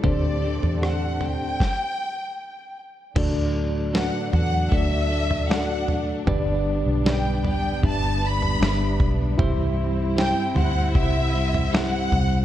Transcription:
Already playing: string section G3 A4
0.03 fingered electric bass D2, tine electric piano A2 D4 G4 A4 C5, clean electric guitar D3 A3 C4 G4 A4, string section D3 A3 C4, violin section D5, kick, floor tom
0.42 clean electric guitar C4 G4 A4
0.63 fingered electric bass E2, floor tom
0.81 clean electric guitar A3 C4 G4 A4, tine electric piano D4 G4 A4 D5, violin section F#5, cross-stick
1.20 fingered electric bass D2, clean electric guitar C4 G4 A4, violin section G5, floor tom
1.60 kick, snare
3.16 fingered electric bass D2, tine electric piano A2 D4 F#4 A4 D5, clean electric guitar D3 A3 D4 F#4 A4, string section F#3 A3 D4, kick, floor tom, crash
3.93 clean electric guitar A3 D4 F#4 A4, tine electric piano D4 F#4 A4 B4, violin section F#5, snare
4.33 fingered electric bass E2, clean electric guitar D4 F#4 A4, violin section F#5, floor tom
4.71 fingered electric bass D2, clean electric guitar A3 D4 F#4 A4, tine electric piano D4 F#4 A4 D5, violin section E5, kick, floor tom
5.10 clean electric guitar D4 F#4 A4
5.31 floor tom
5.49 clean electric guitar A3 D4 F#4 A4, tine electric piano D4 F#4 A4 D5, violin section F#5, snare
5.88 floor tom
6.27 fingered electric bass G1, tine electric piano G2 D3 D4 G4 B4 D5, clean electric guitar G3 D4 G4 B4, string section G3 B3, kick, floor tom
6.86 fingered electric bass B1
7.04 clean electric guitar G3 D4 G4 B4, tine electric piano D4 G4 B4 D5, violin section G5, snare
7.44 clean electric guitar D4 G4 B4, violin section G5, floor tom
7.82 fingered electric bass G1, clean electric guitar G3 D4 G4 B4, tine electric piano D4 G4 B4 E5, violin section A5, kick, floor tom
8.22 clean electric guitar D4 G4 B4, violin section B5
8.42 floor tom
8.60 fingered electric bass G1, clean electric guitar G3 D4 G4 B4, tine electric piano D4 G4 B4 E5, snare
9.00 fingered electric bass B1, kick, floor tom
9.38 fingered electric bass C2, tine electric piano G2 E4 G4 C5 E5, clean electric guitar C3 E3 G3 C4 E4 C5, string section C4 E4, kick, floor tom
10.16 clean electric guitar G3 C4 E4 C5, tine electric piano E4 G4 C5 E5, violin section G5, snare
10.55 fingered electric bass D2, clean electric guitar G3 C4 E4 C5, violin section F#5, floor tom
10.94 fingered electric bass C2, clean electric guitar G3 C4 E4 C5, tine electric piano E4 G4 C5 F#5, violin section E5, kick, floor tom
11.33 clean electric guitar G3 C4 E4 C5
11.54 floor tom
11.72 clean electric guitar G3 C4 E4 C5, tine electric piano E4 G4 C5 E5, violin section F#5, snare
12.12 fingered electric bass C2, floor tom

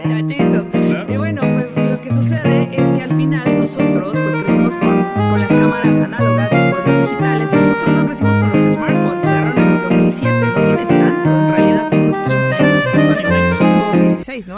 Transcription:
0.04 hollow-body jazz guitar D#3
0.39 hollow-body jazz guitar F3 G3 A#3 D#4
0.74 hollow-body jazz guitar F3 G3 A#3 D#4
1.08 hollow-body jazz guitar G#2
1.42 hollow-body jazz guitar D#3 G#3 B3 D#4
1.76 hollow-body jazz guitar D#3 G#3 B3 D#4
2.10 hollow-body jazz guitar A#2
2.44 hollow-body jazz guitar C#3 F3 A#3 C#4
2.78 hollow-body jazz guitar C#3 F3 A#3 C#4
3.10 hollow-body jazz guitar D#3
3.46 hollow-body jazz guitar D#3 G3 A#3 D4
3.79 hollow-body jazz guitar D#3 G3 A#3 D4
4.13 hollow-body jazz guitar D#3, bandoneon C5
4.33 bandoneon A#4
4.43 bandoneon A#4
4.47 hollow-body jazz guitar F3 G3 A#3 D#4
4.57 bandoneon A#4
4.70 bandoneon F4
4.81 hollow-body jazz guitar F3 G3 A#3 D#4, bandoneon G4
5.16 hollow-body jazz guitar G#2, bandoneon G#4
5.35 bandoneon A#4
5.50 hollow-body jazz guitar D#3 G#3 B3 D#4, bandoneon B4
5.84 hollow-body jazz guitar D#3 G#3 B3 D#4
6.18 hollow-body jazz guitar A#2, bandoneon C#5
6.37 bandoneon D#5
6.51 hollow-body jazz guitar C#3 F3 A#3 C#4, bandoneon F5
6.72 bandoneon C#5
6.86 hollow-body jazz guitar C#3 F3 A#3 C#4, bandoneon A#4
7.05 bandoneon G#4
7.19 hollow-body jazz guitar D#3, bandoneon G4
7.39 bandoneon G4
7.53 hollow-body jazz guitar D#3 G3 A#3 D4, bandoneon A#4
7.86 hollow-body jazz guitar D#3 G3 A#3 D4
8.21 hollow-body jazz guitar G#2, bandoneon A#4
8.41 bandoneon G#4
8.54 hollow-body jazz guitar D#3 G#3 C4 D#4
8.75 bandoneon D#4
8.88 hollow-body jazz guitar D#3 G#3 C4 D#4
8.92 bandoneon F4
9.23 hollow-body jazz guitar D#3, bandoneon G4
9.42 bandoneon G#4
9.56 hollow-body jazz guitar F3 G3 A#3 D#4, bandoneon A#4
9.90 hollow-body jazz guitar F3 G3 A#3 D#4
10.23 hollow-body jazz guitar A#2, bandoneon C5
10.42 bandoneon A#4
10.56 hollow-body jazz guitar D#3 G3 A#3 D#4
10.75 bandoneon F4
10.89 hollow-body jazz guitar D3 F3 A#3 D4, bandoneon G4
11.07 bandoneon F4
11.24 hollow-body jazz guitar D#3, bandoneon D#4
11.57 hollow-body jazz guitar D#3 G3 A#3 D#4
11.92 hollow-body jazz guitar D#3 G3 A#3 D#4
12.12 bandoneon G4
12.26 hollow-body jazz guitar C3, bandoneon C5
12.51 bandoneon D#5
12.59 hollow-body jazz guitar D#3 G3 C4 D4, bandoneon D5
12.85 bandoneon C5
12.93 hollow-body jazz guitar D#3 G3 C4 D4, bandoneon D#5
13.15 bandoneon D5 D#5
13.23 bandoneon D5
13.27 hollow-body jazz guitar F2, bandoneon C5
13.51 bandoneon A#4
13.60 hollow-body jazz guitar F3 G#3 C4 D#4, bandoneon G#4
13.93 hollow-body jazz guitar F3 G#3 C4 D#4

